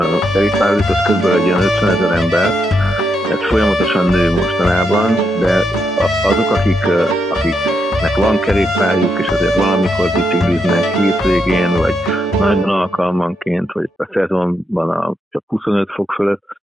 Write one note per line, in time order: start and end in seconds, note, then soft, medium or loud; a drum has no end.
0.00 0.18 A#3 medium
0.00 0.19 D4 medium
0.00 0.19 G4 medium
0.00 0.19 A#4 medium
0.00 0.24 C#5 loud
0.00 0.27 C#5 medium
0.09 darbuka tek soft
0.22 0.57 G1 loud
0.22 0.53 D5 loud
0.22 0.55 D5 loud
0.22 darbuka tek loud
0.22 darbuka dum medium
0.53 0.75 A#3 medium
0.53 0.75 D4 medium
0.53 0.76 G4 medium
0.53 0.76 A#4 medium
0.53 0.77 D5 loud
0.53 0.79 D5 medium
0.53 darbuka tek medium
0.66 darbuka tek soft
0.79 0.96 D2 loud
0.79 1.18 F5 loud
0.79 darbuka dum loud
0.93 darbuka tek soft
1.06 1.29 A3 medium
1.06 1.30 D4 soft
1.06 1.30 F4 medium
1.06 1.30 A4 medium
1.06 darbuka tek loud
1.21 1.34 D5 medium
1.21 1.35 D5 medium
1.31 1.54 A3 medium
1.31 1.54 D4 medium
1.31 1.54 F4 medium
1.31 1.55 A4 medium
1.31 1.57 C#5 medium
1.31 1.59 C#5 medium
1.31 darbuka tek medium
1.43 darbuka tek soft
1.56 1.92 A1 loud
1.56 1.86 D5 medium
1.56 1.88 D5 loud
1.56 darbuka tek loud
1.87 2.10 A3 medium
1.87 2.10 D4 medium
1.87 2.10 F4 medium
1.87 2.11 A4 medium
1.87 2.18 D5 loud
1.87 2.16 D5 loud
1.87 darbuka tek medium
2.00 darbuka tek soft
2.13 2.50 D2 loud
2.13 2.21 E5 medium
2.13 2.23 E5 loud
2.13 darbuka tek medium
2.13 darbuka dum medium
2.19 2.30 D5 medium
2.19 2.33 D5 medium
2.29 2.45 E5 loud
2.29 2.47 E5 loud
2.44 2.67 A3 medium
2.44 2.67 D4 medium
2.44 2.67 F4 medium
2.44 2.68 A4 medium
2.44 2.65 F5 medium
2.44 2.65 F5 loud
2.44 darbuka tek medium
2.58 darbuka tek soft
2.63 2.73 E5 medium
2.63 2.75 E5 medium
2.71 2.88 G1 loud
2.71 3.14 D5 medium
2.71 3.15 D5 loud
2.71 darbuka dum medium
2.85 darbuka tek soft
2.98 3.20 A#3 medium
2.98 3.21 D4 medium
2.98 3.21 G4 medium
2.98 3.21 A#4 medium
2.98 darbuka tek medium
3.11 3.28 C#5 medium
3.11 darbuka tek soft
3.24 3.46 A#3 medium
3.24 3.46 D4 medium
3.24 3.47 G4 medium
3.24 3.47 A#4 loud
3.24 3.32 A#4 medium
3.24 3.34 A#4 medium
3.24 darbuka tek medium
3.31 3.40 C#5 medium
3.31 3.42 C#5 medium
3.39 3.52 A#4 medium
3.39 3.55 A#4 loud
3.50 3.85 D2 loud
3.50 3.83 D5 medium
3.50 3.85 D5 loud
3.50 darbuka tek medium
3.66 darbuka tek soft
3.80 4.02 A#3 medium
3.80 4.03 D4 medium
3.80 4.03 G4 medium
3.80 4.03 A#4 medium
3.80 4.07 C#5 medium
3.80 darbuka tek medium
3.84 4.09 C#5 loud
3.95 darbuka tek soft
4.07 4.41 G1 loud
4.07 4.36 D5 loud
4.07 4.37 D5 loud
4.07 darbuka tek medium
4.07 darbuka dum medium
4.23 darbuka tek soft
4.36 4.59 A#3 medium
4.36 4.59 D4 medium
4.36 4.59 G4 medium
4.36 4.60 A#4 medium
4.36 4.64 D5 medium
4.36 darbuka tek medium
4.40 4.68 D5 loud
4.52 darbuka tek soft
4.62 4.81 D2 loud
4.62 5.07 F5 loud
4.62 darbuka dum medium
4.66 5.10 F5 medium
4.79 darbuka tek soft
4.92 5.13 A3 medium
4.92 5.14 D4 medium
4.92 5.14 F4 medium
4.92 5.14 A4 medium
4.92 darbuka tek medium
5.05 5.20 D5 medium
5.05 5.22 D5 medium
5.17 5.39 A3 medium
5.17 5.39 D4 medium
5.17 5.39 F4 medium
5.17 5.40 A4 medium
5.17 5.44 C#5 medium
5.17 5.45 C#5 medium
5.17 darbuka tek medium
5.33 darbuka tek soft
5.43 5.77 A1 loud
5.43 5.73 D5 loud
5.43 darbuka tek medium
5.74 5.96 A3 medium
5.74 5.96 D4 medium
5.74 5.96 F4 medium
5.74 5.97 A4 medium
5.74 6.03 D5 medium
5.74 6.01 D5 medium
5.74 darbuka tek medium
5.87 darbuka tek soft
6.00 6.34 D2 medium
6.00 6.33 E5 loud
6.00 6.32 E5 loud
6.00 darbuka tek medium
6.00 darbuka dum medium
6.29 6.51 A3 medium
6.29 6.52 D4 medium
6.29 6.52 F4 medium
6.29 6.53 A4 medium
6.29 6.56 F5 loud
6.29 6.59 F5 medium
6.29 darbuka tek medium
6.44 darbuka tek soft
6.55 6.74 G1 loud
6.55 7.00 D5 medium
6.55 6.99 D5 loud
6.55 darbuka dum loud
6.71 darbuka tek soft
6.83 7.05 A#3 medium
6.83 7.06 D4 medium
6.83 7.06 G4 medium
6.83 7.06 A#4 medium
6.83 darbuka tek medium
6.98 7.00 C#5 medium
6.98 7.01 C#5 medium
6.98 7.06 D5 medium
6.98 7.07 D5 medium
7.04 7.12 C#5 medium
7.09 7.31 A#3 medium
7.09 7.31 D4 medium
7.09 7.32 G4 medium
7.09 7.36 A#4 medium
7.09 7.32 A#4 medium
7.09 7.36 A#4 medium
7.09 darbuka tek medium
7.34 7.70 D2 loud
7.34 7.43 D5 loud
7.34 7.43 D5 medium
7.34 darbuka tek medium
7.41 7.54 E5 medium
7.52 7.70 D5 loud
7.52 7.70 D5 medium
7.65 7.87 A#3 medium
7.65 7.88 D4 medium
7.65 7.88 G4 medium
7.65 7.88 A#4 medium
7.65 7.96 C#5 loud
7.65 7.95 C#5 medium
7.65 darbuka tek medium
7.80 darbuka tek soft
7.92 8.26 C#2 loud
7.92 8.02 D5 loud
7.92 8.00 D5 loud
7.92 darbuka tek medium
7.92 darbuka dum medium
7.99 8.09 E5 loud
7.99 8.13 E5 medium
8.08 8.22 D5 loud
8.08 8.24 D5 loud
8.22 8.44 A#3 medium
8.22 8.44 D4 medium
8.22 8.45 G4 medium
8.22 8.45 A#4 medium
8.22 8.51 D5 medium
8.22 8.52 D5 medium
8.22 darbuka tek medium
8.36 darbuka tek soft
8.49 8.66 D2 loud
8.49 8.92 F5 medium
8.49 8.95 F5 loud
8.49 darbuka dum medium
8.64 darbuka tek soft
8.75 8.97 A3 medium
8.75 8.97 D4 soft
8.75 8.98 F4 medium
8.75 8.98 A4 medium
8.75 darbuka tek medium
8.91 9.05 D5 medium
8.91 9.06 D5 medium
9.01 9.23 A3 medium
9.01 9.24 D4 medium
9.01 9.24 F4 medium
9.01 9.24 A4 medium
9.01 9.31 C#5 medium
9.01 darbuka tek medium
9.28 9.62 A1 medium
9.28 9.59 D5 loud
9.28 darbuka tek loud
9.57 9.79 A3 medium
9.57 9.80 D4 medium
9.57 9.80 F4 medium
9.57 9.80 A4 medium
9.57 9.83 D5 loud
9.57 darbuka tek medium
9.62 9.84 D5 medium
9.85 10.19 D2 medium
9.85 10.19 E5 loud
9.85 10.20 E5 loud
9.85 darbuka tek medium
9.85 darbuka dum medium
10.14 10.36 A3 medium
10.14 10.36 D4 medium
10.14 10.37 F4 medium
10.14 10.37 A4 medium
10.14 darbuka tek medium
10.18 10.44 F5 medium
10.18 10.43 F5 medium
10.28 darbuka tek soft
10.41 10.58 D2 loud
10.41 10.52 D5 medium
10.41 10.53 D5 medium
10.41 darbuka dum loud
10.50 10.65 E5 medium
10.50 10.67 E5 medium
10.55 darbuka tek soft
10.64 10.90 A3 medium
10.64 10.84 D5 loud
10.64 10.85 D5 loud
10.68 10.90 D4 medium
10.68 10.91 F4 medium
10.68 10.91 A4 medium
10.68 darbuka tek medium
10.82 10.96 E5 medium
10.82 10.97 E5 loud
10.82 darbuka tek soft
10.93 11.15 A3 medium
10.93 11.16 D4 medium
10.93 11.16 F4 medium
10.93 11.16 A4 medium
10.93 11.19 F5 medium
10.93 11.20 F5 medium
10.93 darbuka tek medium
11.19 11.54 A1 loud
11.19 11.48 C#5 medium
11.19 11.48 C#5 loud
11.19 darbuka tek medium
11.35 darbuka tek soft
11.49 11.72 A3 medium
11.49 11.72 D4 soft
11.49 11.73 F4 medium
11.49 11.73 A4 medium
11.49 11.77 D5 medium
11.49 11.79 D5 medium
11.49 darbuka tek medium
11.63 darbuka tek soft
11.75 12.11 D2 medium
11.75 12.09 C#5 loud
11.75 12.09 C#5 medium
11.75 darbuka tek medium
11.75 darbuka dum medium
11.90 darbuka tek soft
12.06 12.29 A3 medium
12.06 12.29 D4 medium
12.06 12.29 F4 medium
12.06 12.29 A4 medium
12.06 12.33 D5 medium
12.06 darbuka tek medium
12.19 darbuka tek soft
12.32 12.59 D2 loud
12.32 12.59 A3 medium
12.32 12.59 D4 medium
12.32 12.59 F4 medium
12.32 12.59 A4 medium
12.32 12.60 D5 medium
12.32 darbuka dum medium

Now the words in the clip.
kerékpározik, az kb. egy ilyen 50 ezer ember. Ez folyamatosan nő mostanában, de azok, akik, akiknek van kerékpárjuk, és azért valamikor bicikliznek hétvégén, vagy nagyon alkalmanként, vagy a szezonban a csak 25 fok fölött,